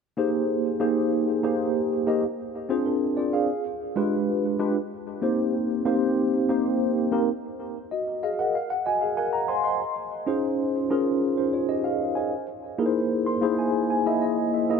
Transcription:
0.17 0.73 A#3 medium
0.17 0.73 D#4 medium
0.17 0.73 G4 medium
0.17 0.73 G#4 medium
0.17 0.73 C5 medium
0.80 1.36 A#3 medium
0.80 1.36 D#4 medium
0.80 1.36 G4 medium
0.80 1.36 G#4 medium
0.80 1.36 C5 medium
1.43 1.99 A#3 medium
1.43 1.99 D#4 medium
1.43 1.99 G4 medium
1.43 1.99 G#4 medium
1.43 2.00 C5 medium
2.07 2.23 A#3 medium
2.07 2.23 D#4 medium
2.07 2.23 G4 medium
2.07 2.23 G#4 medium
2.07 2.23 D#5 medium
2.69 3.25 C4 medium
2.69 2.86 D4 medium
2.69 2.86 F4 medium
2.69 2.86 G#4 medium
2.69 2.86 C5 loud
2.86 3.16 D4 medium
2.86 3.16 A#4 medium
3.17 3.32 F4 medium
3.17 3.32 D5 medium
3.33 3.64 G#4 medium
3.33 3.63 F5 medium
3.96 4.51 G#3 medium
3.96 4.52 D4 medium
3.96 4.52 F4 medium
3.96 4.52 G4 medium
3.96 4.52 B4 medium
4.59 4.75 G#3 medium
4.59 4.75 D4 medium
4.59 4.75 F4 medium
4.59 4.75 G4 medium
4.59 4.75 B4 loud
5.21 5.77 A#3 medium
5.21 5.78 C4 medium
5.21 5.78 D#4 medium
5.21 5.78 G4 medium
5.21 5.78 C5 medium
5.85 6.41 A#3 medium
5.85 6.41 C4 medium
5.85 6.41 D#4 medium
5.85 6.41 G4 medium
5.85 6.41 C5 loud
6.49 7.04 A#3 medium
6.49 7.04 C4 medium
6.49 7.04 D#4 medium
6.49 7.05 G4 medium
6.49 7.05 C5 medium
7.11 7.27 A#3 medium
7.11 7.27 C4 medium
7.11 7.28 D#4 medium
7.11 7.28 G4 medium
7.11 7.28 A#4 loud
7.91 8.21 F#4 medium
7.91 8.21 D#5 medium
8.23 8.38 G#4 medium
8.23 8.52 D#5 medium
8.23 8.38 F5 medium
8.39 8.69 A#4 medium
8.39 8.68 F#5 medium
8.55 8.69 F5 medium
8.70 8.85 F#5 medium
8.86 9.01 F#4 soft
8.86 9.01 D#5 medium
8.86 9.15 G#5 medium
9.01 9.17 G#4 soft
9.01 9.16 F5 medium
9.17 9.47 A#4 medium
9.17 9.47 F#5 medium
9.17 9.32 G#5 medium
9.33 9.47 A#5 medium
9.48 9.64 C5 medium
9.48 9.63 G#5 medium
9.48 9.63 C6 medium
9.64 9.94 D#5 soft
9.64 9.94 C6 medium
10.26 10.82 C#4 medium
10.26 10.82 D#4 medium
10.26 10.83 F4 medium
10.26 10.83 G#4 medium
10.26 10.83 C5 medium
10.90 11.46 C#4 medium
10.90 11.37 D#4 medium
10.90 11.38 F4 medium
10.90 11.38 G#4 medium
10.90 11.38 A#4 loud
11.37 11.53 D#4 soft
11.37 11.52 C5 medium
11.53 11.69 F4 medium
11.53 11.68 C#5 medium
11.69 11.84 G4 medium
11.69 11.84 D#5 medium
11.84 12.15 G#4 medium
11.84 12.14 F5 medium
12.15 12.46 C5 soft
12.15 12.46 G#5 medium
12.78 13.34 A#3 medium
12.78 13.35 D#4 medium
12.78 13.35 E4 medium
12.78 13.35 G#4 medium
12.78 12.86 A#4 medium
12.86 13.38 C5 medium
13.26 13.56 C6 medium
13.41 13.97 A#3 medium
13.41 13.98 D#4 medium
13.41 13.98 E4 medium
13.41 13.98 G#4 medium
13.41 13.98 C5 loud
13.59 13.88 G#5 medium
13.90 14.05 G#5 medium
14.06 14.61 A#3 medium
14.06 14.61 D#4 medium
14.06 14.61 E4 medium
14.06 14.62 G#4 medium
14.06 14.21 D#5 medium
14.06 14.21 E5 medium
14.22 14.51 D#5 medium
14.54 14.79 E5 medium
14.69 14.79 A#3 medium
14.69 14.79 D#4 medium
14.69 14.79 E4 medium
14.69 14.79 G#4 medium
14.69 14.79 D#5 medium

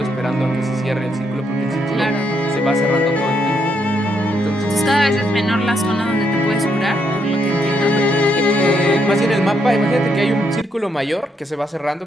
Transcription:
0.00 0.19 G#3 soft
0.00 0.20 C4 soft
0.00 0.80 F#4 medium
0.19 1.26 C3 soft
0.19 0.51 F#3 soft
0.19 0.53 D#4 soft
0.50 0.82 G#3 soft
0.50 0.84 C4 soft
0.80 1.12 F#3 soft
0.80 1.13 D#4 soft
1.11 1.40 G#3 soft
1.11 1.41 C4 soft
1.41 2.44 C#3 soft
1.41 1.72 G#3 soft
1.41 1.73 C#4 soft
1.70 2.01 E3 soft
1.70 2.03 E4 soft
1.99 2.30 G#3 soft
1.99 2.32 C#4 soft
1.99 2.58 G#4 medium
2.29 2.57 E3 soft
2.29 2.59 E4 soft
2.57 3.61 C#3 soft
2.57 2.88 G#3 soft
2.57 2.89 C#4 soft
2.57 3.17 B4 medium
2.87 3.18 E3 soft
2.87 3.18 E4 soft
3.16 3.48 G#3 soft
3.16 3.47 C#4 soft
3.16 4.33 A4 medium
3.46 3.75 E3 soft
3.46 3.75 E4 soft
3.75 4.77 G#2 soft
3.75 4.06 G#3 soft
3.75 4.06 C4 soft
4.05 4.35 F#3 soft
4.05 4.36 D#4 soft
4.31 4.63 G#3 soft
4.31 4.64 C4 soft
4.31 5.46 G#4 medium
4.62 4.90 F#3 soft
4.62 4.91 D#4 soft
4.91 5.92 G#2 medium
4.91 5.22 G#3 soft
4.91 5.21 C4 soft
5.20 5.50 F#3 soft
5.20 5.50 D#4 soft
5.47 5.78 G#3 soft
5.47 5.78 C4 soft
5.47 6.07 F#4 medium
5.76 6.06 F#3 soft
5.76 6.04 D#4 soft
6.05 7.08 C#3 medium
6.05 6.36 G#3 soft
6.05 6.35 C#4 medium
6.05 6.66 E4 medium
6.33 6.65 E3 soft
6.33 6.64 E4 soft
6.63 6.94 G#3 soft
6.63 6.94 C#4 soft
6.63 7.24 F#4 medium
6.92 7.21 E3 soft
6.92 7.21 E4 soft
7.21 8.24 C#3 medium
7.21 7.52 G#3 soft
7.21 7.51 C#4 soft
7.21 10.12 G#4 medium
7.50 7.80 E3 soft
7.50 7.82 E4 soft
7.79 8.10 G#3 soft
7.79 8.10 C#4 soft
8.08 8.37 E3 soft
8.08 8.38 E4 soft
8.37 9.41 C#3 medium
8.37 8.67 G#3 medium
8.37 8.68 C#4 medium
8.66 8.97 E3 soft
8.66 8.96 E4 soft
8.95 9.26 G#3 soft
8.95 9.26 C#4 medium
9.24 9.53 E3 medium
9.24 9.53 E4 soft
9.53 10.54 C#3 medium
9.53 9.84 G#3 medium
9.53 9.84 C#4 medium
9.83 10.13 E3 soft
9.83 10.12 E4 medium
10.10 10.41 G#3 medium
10.10 10.41 C#4 medium
10.40 10.62 E3 soft
10.40 10.62 E4 medium

